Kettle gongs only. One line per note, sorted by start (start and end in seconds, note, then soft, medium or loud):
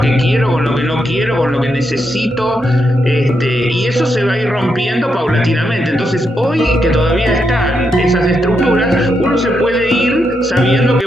0.00 1.94 B2 medium
0.00 0.62 A#4 medium
0.66 0.74 B3 soft
1.32 3.26 B4 medium
1.99 2.07 B3 soft
2.64 4.58 B2 medium
3.31 3.39 B3 soft
3.96 5.90 B4 medium
4.63 4.71 B3 soft
5.29 7.23 A#2 medium
5.95 6.03 B3 soft
6.61 8.55 A#4 medium
6.66 10.55 A#1 loud
7.26 7.34 B3 soft
8.59 8.67 B3 soft
9.24 11.01 A#4 medium
9.90 9.98 B3 medium
10.56 11.01 B2 medium